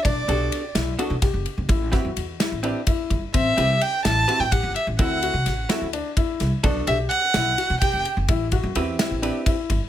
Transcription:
<<
  \new Staff \with { instrumentName = "Violin" } { \time 7/8 \key a \dorian \tempo 4 = 128 d''4. r2 | r2. r8 | e''4 g''8 a''8. g''16 fis''8 e''8 | fis''4. r2 |
r8 e''8 fis''4. g''8 r8 | r2. r8 | }
  \new Staff \with { instrumentName = "Hollow-body jazz guitar" } { \time 7/8 \key a \dorian r8 <b d' fis' a'>8 r4 <b d' fis' a'>8 r4 | r8 <c' e' g' b'>8 r4 <c' e' g' b'>8 r4 | r8 <c' e' g' b'>8 r4 <c' e' g' b'>8 r4 | <c' e' fis' a'>8 r4 <c' e' fis' a'>8 r4. |
<b d' fis' a'>8 r2. | r4 <c' e' g' b'>4 <c' e' g' b'>8 r4 | }
  \new Staff \with { instrumentName = "Grand piano" } { \time 7/8 \key a \dorian d'8 g'4 e'8 fis'8 g'4 | e'8 fis'4 e'8 d'8 e'4 | c'8 g'4 e'8 fis'8 g'4 | e'8 fis'4 e'8 d'8 e'4 |
d'8 g'4 e'8 fis'8 g'4 | e'8 fis'4 e'8 d'8 e'4 | }
  \new Staff \with { instrumentName = "Upright bass" } { \clef bass \time 7/8 \key a \dorian b,,8 b,,8 r8 b,,8 r16 b,8 fis,,16 r16 fis,,16 | a,,8. fis,16 e,8 r16 a,,8 r8. g,,16 r16 | a,,8 c,8 r8 a,,8 r16 a,8 g,,16 r16 a,,16 | d,8. c16 a,,8 r16 d,8 r8. c,16 r16 |
b,,8 b,,8 r8 b,,8 r16 b,8 fis,,16 r16 fis,,16 | a,,8. fis,16 e,8 r16 a,,8 r8. g,,16 r16 | }
  \new DrumStaff \with { instrumentName = "Drums" } \drummode { \time 7/8 <bd cymr>8 cymr8 cymr8 <cymr sn>8 cymr8 <bd cymr sn>8 cymr8 | <bd cymr>8 <bd cymr sn>8 cymr8 <cymr sn>8 cymr8 <bd cymr>8 <bd cymr>8 | <bd cymr>8 cymr8 cymr8 <cymr sn>8 cymr8 <bd cymr>8 cymr8 | <bd cymr>8 cymr8 <cymr sn>8 <cymr sn>8 cymr8 <bd cymr>8 <cymr sn>8 |
<bd cymr>8 cymr8 cymr8 <cymr sn>8 cymr8 <bd cymr>8 cymr8 | <bd cymr>8 <bd cymr>8 cymr8 <cymr sn>8 cymr8 <bd cymr>8 <bd cymr>8 | }
>>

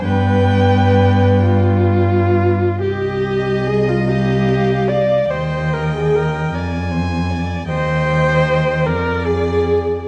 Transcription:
<<
  \new Staff \with { instrumentName = "Violin" } { \time 6/8 \key c \minor \tempo 4. = 48 b2~ b8. r16 | ees''2. | g''4. aes''4. | g''4. d''4. | }
  \new Staff \with { instrumentName = "Violin" } { \time 6/8 \key c \minor g''2~ g''8 r8 | ees''4. f''4. | ees''4. d''8 c''8 d''8 | ees''4. d''4. | }
  \new Staff \with { instrumentName = "Viola" } { \time 6/8 \key c \minor b'4. f'4. | g'4 aes'16 f'16 g'4 d''8 | c''8 bes'16 aes'16 bes'8 r4. | c''4. bes'8 aes'4 | }
  \new Staff \with { instrumentName = "Cello" } { \clef bass \time 6/8 \key c \minor g,2~ g,8. r16 | c,2. | ees,4. f,4. | ees,4. f,4. | }
>>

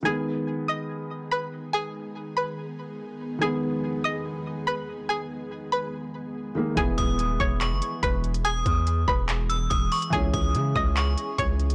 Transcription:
<<
  \new Staff \with { instrumentName = "Synth bell" } { \time 4/4 \key gis \minor \tempo 4 = 143 r1 | r1 | r1 | r1 |
r8 dis'''4. cis'''4 r4 | dis'''4 r4. e'''8 dis'''8 cis'''8 | r8 dis'''4. cis'''4 r4 | }
  \new Staff \with { instrumentName = "Synth pluck" } { \time 4/4 \key gis \minor <gis' gis''>4 r8 <dis'' dis'''>4. <b' b''>4 | <gis' gis''>4 r8 <b' b''>2~ <b' b''>8 | <gis' gis''>4 r8 <dis'' dis'''>4. <b' b''>4 | <gis' gis''>4 r8 <b' b''>2~ <b' b''>8 |
<gis' gis''>4 r8 <cis'' cis'''>4. <b' b''>4 | <gis' gis''>4 r8 <b' b''>2~ <b' b''>8 | <gis' gis''>4 r8 <dis'' dis'''>4. <cis'' cis'''>4 | }
  \new Staff \with { instrumentName = "Ambient pad" } { \time 4/4 \key gis \minor << { <gis b gis'>1~ | <gis b gis'>1~ | <gis b gis'>1~ | <gis b gis'>1~ |
<gis b gis'>1~ | <gis b gis'>1 | <gis cis' gis'>1 | } \\ { dis1~ | dis1~ | dis1~ | dis1 |
e1~ | e1~ | e1 | } >> }
  \new Staff \with { instrumentName = "Grand piano" } { \clef bass \time 4/4 \key gis \minor <dis gis b>1~ | <dis gis b>1 | <dis gis b>1~ | <dis gis b>2.~ <dis gis b>8 <dis gis ais>8 |
<e gis b>1~ | <e gis b>1 | <e gis cis'>1 | }
  \new Staff \with { instrumentName = "808-style bass" } { \clef bass \time 4/4 \key gis \minor r1 | r1 | r1 | r1 |
e,,8 dis,,4 e,,8. fis,,16 r8 e,,4~ | e,,8 e,4 e,,4. e,,8 r8 | cis,8 cis,8 cis8 cis,4 r8 cis,4 | }
  \new DrumStaff \with { instrumentName = "Drums" } \drummode { \time 4/4 r4 r4 r4 r4 | r4 r4 r4 r4 | r4 r4 r4 r4 | r4 r4 r4 r4 |
<hh bd>8 <hh bd>8 hh8 bd8 <hc hh>8 hh8 <hh bd>8 hh16 hh16 | hh8 <hh bd>8 hh8 bd8 <hc hh>8 hh8 <hh bd>8 <hh hho>16 hh16 | <hh bd>8 <hh bd>8 hh8 bd8 <hc hh>8 hh8 <hh bd>8 hh16 hh16 | }
>>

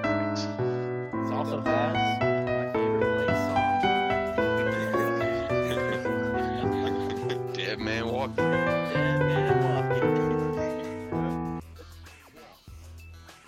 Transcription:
<<
  \new Staff \with { instrumentName = "Grand piano" } { \time 3/4 \key e \minor \tempo 4 = 110 e''2. | dis''8 fis''8 e''8 dis''8 a'8 b'8 | e''8 g''8 fis''8 e''8 b'8 c''8 | cis''8 e''8 d''8 c''8 b'8 fis'8 |
g'2~ g'8 r8 | b'16 c''16 d''8 c''8 b'16 g'16 fis'8 g'16 b'16 | a'2. | }
  \new Staff \with { instrumentName = "Grand piano" } { \clef bass \time 3/4 \key e \minor << { d'2 c'4 | b2. | b2 a4 | cis'4 b4 b4 |
b2. | b2. | b2 b4 | } \\ { gis,4 b,4 a,4 | a,4 b,4 a,4 | g,4 g4 a,4 | ais,4 b,4 a,4 |
g,4 b,4 a,4 | e4 d4 c4 | dis4 dis'4 e4 | } >> }
>>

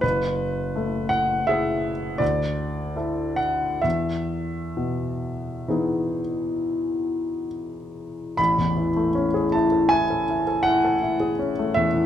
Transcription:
\new Staff \with { instrumentName = "Grand piano" } { \time 5/4 \key e \major \tempo 4 = 78 << { b'4. fis''8 e''4 d''4. fis''8 | e''1 r4 | \key a \major b''4. a''8 gis''4 fis''4. e''8 | } \\ { fis,,4 a4 <e' gis'>4 d,4 <e' a'>4 | e,4 b,4 <e b dis' gis'>2. | a,,16 e,16 e16 a16 cis'16 gis'16 e'16 a'16 e'16 a'16 e'16 a'16 e'16 a'16 e'16 gis'16 cis'16 a16 e,16 e16 | } >> }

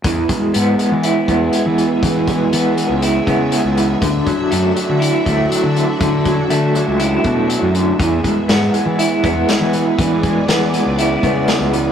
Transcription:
<<
  \new Staff \with { instrumentName = "String machine" } { \time 4/4 \key e \mixolydian \tempo 4 = 121 << { e''1~ | e''1~ | e''1~ | e''1~ |
e''1 | d''1 | } \\ { <b gis'>1~ | <b gis'>1 | <d' fis'>1~ | <d' fis'>1 |
<b gis'>1~ | <b gis'>1 | } >> }
  \new Staff \with { instrumentName = "Clean electric guitar" } { \clef bass \time 4/4 \key e \mixolydian e8 gis8 b8 gis8 e'8 b8 gis8 e8 | e8 gis8 b8 gis8 e'8 b8 gis8 e8 | d8 fis8 a8 fis8 e'8 a8 fis8 d8 | d8 fis8 a8 fis8 e'8 a8 fis8 d8 |
e8 gis8 b8 gis8 e'8 b8 gis8 e8 | e8 gis8 b8 gis8 e'8 b8 gis8 e8 | }
  \new Staff \with { instrumentName = "Fingered electric bass" } { \clef bass \time 4/4 \key e \mixolydian e,8 r8 gis,8 r16 e8 r16 e,8 r16 e8 r16 | e4 e8. cis,8. cis8. cis,8. | d,8 r8 fis,8 r16 d8 r16 d,8 r16 d8 r16 | d4 d8. cis,8. b,8. fis,8. |
e,8 r8 gis,8 r16 e8 r16 e,8 r16 e8 r16 | e4 e8. cis,8. cis8. cis,8. | }
  \new DrumStaff \with { instrumentName = "Drums" } \drummode { \time 4/4 <hh bd>8 <hh bd>8 hh8 hh8 hh8 <hh bd>8 hh8 hh8 | <hh bd>8 <hh bd>8 hh8 hh8 hh8 <hh bd>8 hh8 hh8 | <hh bd>8 <hh bd>8 hh8 hh8 hh8 <hh bd>8 hh8 hh8 | <hh bd>8 <hh bd>8 hh8 hh8 hh8 <hh bd>8 hh8 hh8 |
<hh bd>8 <hh bd>8 <hh sn>8 hh8 hh8 <hh bd>8 <hh sn>8 hh8 | <hh bd>8 <hh bd>8 <hh sn>8 hh8 hh8 <hh bd>8 <hh sn>8 hh8 | }
>>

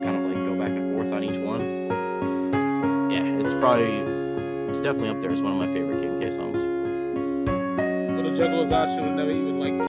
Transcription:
<<
  \new Staff \with { instrumentName = "Upright piano" } { \time 4/4 \key fis \major \tempo 4 = 97 eis''2~ eis''8 r8 ais'4 | gis'8 ais'4 b'16 cis''2~ cis''16~ | cis''2. r4 | cis''8 dis''4 eis''8 fis''4.~ fis''16 ais'16 | }
  \new Staff \with { instrumentName = "Steel-string acoustic guitar" } { \time 4/4 \key fis \major <fis cis' fis' gis'>8 cis'8 gis'8 fis'8 gis'8 fis'8 gis'8 cis'8 | cis8 cis'8 gis'8 eis'8 gis'8 eis'8 gis'8 cis'8 | cis8 cis'8 gis'8 eis'8 gis'8 eis'8 gis'8 cis'8 | fis8 fis'8 cis'8 gis'8 fis'8 cis'8 fis'8 gis'8 | }
  \new DrumStaff \with { instrumentName = "Drums" } \drummode { \time 4/4 r4 r4 r4 r4 | r4 r4 r4 r4 | r4 r4 r4 r4 | bd4 r4 bd4 r4 | }
>>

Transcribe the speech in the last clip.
kind of like go back and forth on each one. Yeah, it's probably it's definitely up there as one of my favorite KMK songs. Well, the Juggalos I should have never even liked